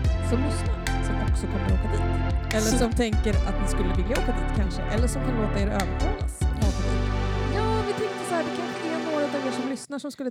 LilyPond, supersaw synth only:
\new Staff \with { instrumentName = "Supersaw synth" } { \time 4/4 \key g \major \tempo 4 = 146 <c' e' f' a' e''>2 <c' e' f' a' g''>2 | <c' e' f' a' f''>2~ <c' e' f' a' f''>8 <c' e' f' a' g''>8 r8 <c' d' fis' a' fis''>8 | <c' d' fis' a' d''>2 <c' d' fis' a' fis''>2 | <c' d' fis'>2~ <c' d' fis'>8 <c' d' fis' a' fis''>8 r8 <c' d' fis' a' fis''>8 |
<b fis' g' a' d''>1~ | <b fis' g' a' d''>1 | }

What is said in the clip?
som lyssnar som också kommer åka dit. Eller Så- som tänker att ni skulle vilja åka dit kanske. Eller som kan låta er övertalas om Ja. att åka dit. Ja, vi tänkte så här, det kanske är några av er som lyssnar som skulle